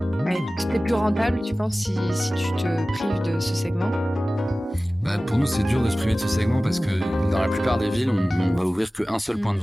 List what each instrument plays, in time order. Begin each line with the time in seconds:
Already playing: fingered electric bass F2, tine electric piano G#3 C4 D#4 G4 A#4
0.02 tine electric piano C5
0.13 tine electric piano A#4
0.19 tine electric piano D#5
0.24 fingered electric bass F3, tine electric piano G5
0.35 tine electric piano C6
0.47 fingered electric bass F2, tine electric piano A#5
0.57 tine electric piano G#3 C4 D#4 G4 A#4 G#5
0.69 fingered electric bass D#2, tine electric piano G#3 C4 D#4 G4 A#4
0.92 tine electric piano G#3 C4 D#4 G4 C5
1.05 fingered electric bass F2
1.16 tine electric piano G#3 C4 D#4 G4 A#4
1.28 fingered electric bass F2
1.40 muted fingered electric bass stroke
1.51 fingered electric bass G#2
1.85 fingered electric bass G#2, tine electric piano A#4
1.96 tine electric piano B3 C#4 D#4 F#4 A#4 B4
2.08 fingered electric bass G#2, tine electric piano D#5
2.20 tine electric piano F#5
2.30 fingered electric bass F#2, tine electric piano B3 C#4 D#4 F#4 A#4 A#5
2.44 tine electric piano B5
2.53 tine electric piano B3 C#4 D#4 F#4 G#4 D#5
2.65 fingered electric bass G#2, tine electric piano F#5
2.78 tine electric piano A#5
2.88 fingered electric bass G#2, tine electric piano B5
3.00 tine electric piano B3 C#4 D#4 F#4 A#4 G#5, muted fingered electric bass stroke
3.10 fingered electric bass G#2, tine electric piano D#5
3.21 tine electric piano B4
3.34 tine electric piano A#4
3.46 fingered electric bass G#2
3.69 fingered electric bass G#2
3.80 tine electric piano B3 C#4 D#4 F#4 A#4
3.92 fingered electric bass F#2, tine electric piano B3 C#4 D#4 F#4 A#4
4.15 tine electric piano B3 C#4 D#4 F#4 G#4
4.27 fingered electric bass G#2, tine electric piano D#5
4.37 tine electric piano B3 C#4 D#4 F#4 B4
4.48 fingered electric bass G#2, tine electric piano F#5
4.62 muted fingered electric bass stroke
4.74 fingered electric bass F2
5.07 fingered electric bass F3
5.17 tine electric piano G#3 C4 D#4 G4 A#4
5.30 fingered electric bass F2, tine electric piano F5
5.42 tine electric piano D#5
5.51 fingered electric bass D#2, tine electric piano G#3 C4 D#4 G4 C5 G5
5.65 tine electric piano G#5
5.74 tine electric piano G#3 C4 D#4 G4 A#4 G5
5.87 fingered electric bass F2, tine electric piano F5
6.01 tine electric piano C#5
6.10 fingered electric bass F2
6.14 tine electric piano C5
6.21 tine electric piano G#3 C4 D#4 G4 C5, muted fingered electric bass stroke
6.32 fingered electric bass F2
6.67 fingered electric bass F3
6.90 fingered electric bass F2
7.01 tine electric piano G#3 C4 D#4 G4 C5
7.12 fingered electric bass D#2, tine electric piano G#3 C4 D#4 G4 C5
7.35 tine electric piano G#3 C4 D#4 G4 C5
7.48 fingered electric bass F2, tine electric piano C6
7.58 tine electric piano G#3 C4 D#4 G4 C5
7.71 fingered electric bass F2
7.84 muted fingered electric bass stroke
7.94 fingered electric bass G#2
8.07 tine electric piano B4
8.18 tine electric piano D#5
8.30 fingered electric bass G#2, tine electric piano F#5
8.39 tine electric piano B3 C#4 D#4 F#4 A#4
8.43 tine electric piano F5
8.53 fingered electric bass G#2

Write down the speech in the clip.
Ouais, es plus rentable, tu penses, si, si tu te prives de ce segment? Bah, Pour nous, c'est dur de se priver de ce segment parce que dans la plupart des villes, on, va ouvrir qu'un seul point de mm.